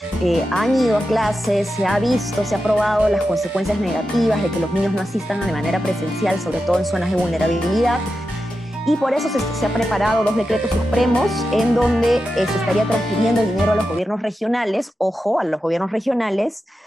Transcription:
Already playing: cuban tres A4
0.12 upright bass D#2, steel-string acoustic guitar D3 A3 D4 F4, high bongo, low bongo, high conga, short guiro, maracas
0.34 steel-string acoustic guitar A3 D4 F4, cuban tres G4, high bongo, high conga, short guiro, maracas
0.55 steel-string acoustic guitar D#3 G3 D4 G4, high bongo, high conga, long guiro, claves, maracas
0.78 steel-string acoustic guitar G3 D4 G4, cuban tres A#4, high bongo, high conga, maracas
1.00 high bongo, high conga, short guiro, maracas
1.22 upright bass A#1, cuban tres G4, high conga, short guiro, claves, maracas
1.44 muted steel-string acoustic guitar stroke, high bongo, high conga, long guiro, maracas
1.66 cuban tres D#4, high bongo, high conga, maracas
1.88 upright bass A#1, steel-string acoustic guitar D#3 G3 D4 G4, high bongo, low bongo, high conga, short guiro, claves, maracas
2.10 steel-string acoustic guitar G3 D4 G4, cuban tres F4, high bongo, high conga, short guiro, maracas
2.32 steel-string acoustic guitar D3 A3 D4 F4, cuban tres D4, high bongo, long guiro, maracas
2.54 steel-string acoustic guitar A3 D4 F4, cuban tres F4, high bongo, high conga, maracas
2.76 high bongo, high conga, short guiro, claves, maracas
2.99 upright bass D2, cuban tres D5, high conga, short guiro, maracas
3.20 muted steel-string acoustic guitar stroke, high bongo, high conga, long guiro, maracas
3.43 cuban tres A4, high bongo, high conga, claves, maracas
3.64 upright bass D#2, steel-string acoustic guitar D3 A3 D4 F4, high bongo, low bongo, high conga, short guiro, maracas
3.87 steel-string acoustic guitar A3 D4 F4, cuban tres G4, high bongo, high conga, short guiro, maracas
4.09 steel-string acoustic guitar D#3 G3 D4 G4, high bongo, high conga, long guiro, claves, maracas
4.31 steel-string acoustic guitar G3 D4 G4, cuban tres A#4, high bongo, high conga, maracas
4.53 high bongo, high conga, short guiro, maracas
4.75 upright bass A#1, cuban tres G4, high conga, short guiro, claves, maracas
4.97 muted steel-string acoustic guitar stroke, high bongo, high conga, long guiro, maracas
5.19 cuban tres D#4, high bongo, high conga, maracas
5.41 upright bass A#1, steel-string acoustic guitar D#3 G3 D4 G4, high bongo, low bongo, high conga, short guiro, claves, maracas
5.63 steel-string acoustic guitar G3 D4 G4, cuban tres F4, high bongo, high conga, short guiro, maracas
5.85 steel-string acoustic guitar D3 A3 D4 F4, cuban tres D4, high bongo, high conga, long guiro, maracas
6.07 steel-string acoustic guitar A3 D4 F4, cuban tres F4, high bongo, high conga, maracas
6.29 high bongo, high conga, short guiro, claves, maracas
6.51 upright bass F2, cuban tres D5, high conga, short guiro, maracas
6.73 muted steel-string acoustic guitar stroke, high bongo, high conga, long guiro, maracas
6.96 cuban tres A4, high bongo, high conga, claves, maracas
7.17 upright bass D#2, steel-string acoustic guitar D3 A3 D4 F4, high bongo, low bongo, high conga, short guiro, maracas
7.39 steel-string acoustic guitar A3 D4 F4, cuban tres G4, high bongo, high conga, short guiro, maracas
7.61 steel-string acoustic guitar D#3 G3 D4 G4, high bongo, high conga, long guiro, claves, maracas
7.83 steel-string acoustic guitar G3 D4 G4, cuban tres A#4, high bongo, high conga, maracas
8.06 high bongo, high conga, short guiro, maracas
8.28 upright bass A#1, cuban tres G4, high conga, short guiro, claves, maracas
8.50 muted steel-string acoustic guitar stroke
8.73 cuban tres D#4
8.94 steel-string acoustic guitar D#3 G3 D4 G4
9.16 steel-string acoustic guitar G3 D4 G4, cuban tres F4
9.38 upright bass A#1, steel-string acoustic guitar D3 A3 D4 F4, cuban tres D4, nylon-string guitar A4, high bongo, high conga, long guiro, maracas
9.60 steel-string acoustic guitar A3 D4 F4, cuban tres A4, high bongo, high conga
9.82 nylon-string guitar A#4, high bongo, high conga, short guiro, claves, maracas
10.05 upright bass D2, cuban tres F4, nylon-string guitar D5, high conga, short guiro, maracas
10.27 muted steel-string acoustic guitar stroke, high bongo, high conga, long guiro, maracas
10.49 cuban tres D4, nylon-string guitar C5, high bongo, high conga, claves
10.70 upright bass D#2, steel-string acoustic guitar D3 A3 D4 F4, high bongo, low bongo, high conga, short guiro, maracas
10.92 steel-string acoustic guitar A3 D4 F4, cuban tres G4, nylon-string guitar A#4, high bongo, high conga, short guiro, maracas
11.14 steel-string acoustic guitar D#3 G3 D4 G4, nylon-string guitar G4, high bongo, high conga, long guiro, claves, maracas
11.36 steel-string acoustic guitar G3 D4 G4, cuban tres A#4, high bongo, high conga
11.59 trumpet D#4, high bongo, high conga, short guiro, maracas
11.81 upright bass D#2, trumpet D4, cuban tres G4, high conga, low conga, short guiro, claves, maracas
12.03 trumpet D#4, muted steel-string acoustic guitar stroke, high bongo, high conga, long guiro, maracas
12.26 trumpet F4, cuban tres D#5, high bongo, high conga, maracas
12.47 upright bass A#1, steel-string acoustic guitar D#3 G3 D4 G4, trumpet G4, high bongo, low bongo, high conga, short guiro, claves, maracas
12.69 steel-string acoustic guitar G3 D4 G4, cuban tres A4, high bongo, high conga, short guiro, maracas
12.91 steel-string acoustic guitar D3 A3 D4 F4, cuban tres D4, nylon-string guitar A4, high bongo, high conga, long guiro, maracas
13.13 steel-string acoustic guitar A3 D4 F4, cuban tres A4, high bongo, high conga
13.36 nylon-string guitar A#4, high bongo, high conga, short guiro, claves, maracas
13.58 upright bass F2, cuban tres F4, nylon-string guitar D5, high conga, short guiro, maracas
13.79 muted steel-string acoustic guitar stroke, high bongo, high conga, long guiro, maracas

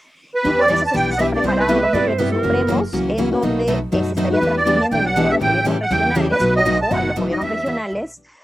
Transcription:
0.35 accordion B4
0.45 upright bass E2, steel-string acoustic guitar E3 G3 B3 D4 E4 G4 B4
0.60 accordion D5
0.68 steel-string acoustic guitar E3 G3 B3 D4 E4 G4 B4
0.86 accordion A5
0.94 upright bass B1, steel-string acoustic guitar E3 G3 B3 D4 E4 G4 B4, accordion G5
1.11 accordion F#5
1.18 steel-string acoustic guitar E3 G3 B3 D4 E4 G4 B4, accordion D#5 E5
1.34 steel-string acoustic guitar B3 D4 G4, accordion D5
1.44 upright bass C2, steel-string acoustic guitar C3 G3 B3 E4 G4, accordion C5
1.59 accordion B4
1.68 steel-string acoustic guitar C3 G3 B3 E4 G4
1.83 clarinet E5
1.93 upright bass G2, steel-string acoustic guitar C3 G3 B3 E4 G4, clarinet D5
2.08 clarinet C5
2.18 steel-string acoustic guitar C3 G3 B3 E4 G4, clarinet B4
2.32 steel-string acoustic guitar B3 E4 G4, clarinet A#4
2.43 upright bass F#1, steel-string acoustic guitar C#3 E3 F#3 A#3 C#4 E4 F#4 A#4
2.67 steel-string acoustic guitar C#3 E3 F#3 A#3 C#4 E4 F#4 A#4
2.92 upright bass C#2, steel-string acoustic guitar C#3 E3 F#3 A#3 C#4 E4 F#4 A#4
3.18 steel-string acoustic guitar C#3 E3 F#3 A#3 C#4 E4 F#4 A#4
3.31 steel-string acoustic guitar A#3 C#4 F#4
3.43 upright bass B1, steel-string acoustic guitar B2 F#3 A3 D#4 F#4 B4
3.67 steel-string acoustic guitar B2 F#3 A3 D#4 F#4 B4
3.92 upright bass F#2, steel-string acoustic guitar B2 F#3 A3 D#4 F#4 B4
4.16 steel-string acoustic guitar B2 F#3 A3 D#4 F#4 B4
4.30 steel-string acoustic guitar A3 D#4 F#4, accordion B4
4.41 upright bass E2, steel-string acoustic guitar E3 G3 B3 D4 E4 G4 B4
4.57 accordion D5
4.65 steel-string acoustic guitar E3 G3 B3 D4 E4 G4 B4
4.81 accordion A5
4.91 upright bass B1, steel-string acoustic guitar E3 G3 B3 D4 E4 G4 B4, accordion G5
5.06 accordion F#5
5.16 steel-string acoustic guitar E3 G3 B3 D4 E4 G4 B4
5.29 steel-string acoustic guitar B3 D4 G4, accordion E5
5.40 upright bass A1, steel-string acoustic guitar C#3 E3 G3 A3 C#4 E4 G4 A4, accordion G5
5.65 steel-string acoustic guitar C#3 E3 G3 A3 C#4 E4 G4 A4
5.82 accordion F#5
5.90 upright bass E2, steel-string acoustic guitar C#3 E3 G3 A3 C#4 E4 G4 A4, accordion G5
6.15 steel-string acoustic guitar C#3 E3 G3 A3 C#4 E4 G4 A4
6.29 steel-string acoustic guitar A3 G4, accordion B4
6.40 upright bass B1, steel-string acoustic guitar B2 F#3 A3 D#4 F#4 B4
6.56 accordion D#5
6.65 steel-string acoustic guitar B2 F#3 A3 D#4 F#4 B4
6.82 accordion A5
6.90 upright bass F#1, steel-string acoustic guitar B2 F#3 A3 D#4 F#4 B4, accordion F#5
7.16 steel-string acoustic guitar B2 F#3 A3 D#4 F#4 B4
7.29 steel-string acoustic guitar A3 D#4 F#4, accordion D#5
7.40 upright bass E2, steel-string acoustic guitar E3 G3 B3 D4 E4 G4 B4, accordion E5
7.66 steel-string acoustic guitar E3 G3 B3 D4 E4 G4 B4
7.91 upright bass B1, steel-string acoustic guitar E3 G3 B3 D4 E4 G4 B4
8.16 steel-string acoustic guitar E3 G3 B3 D4 E4 G4 B4

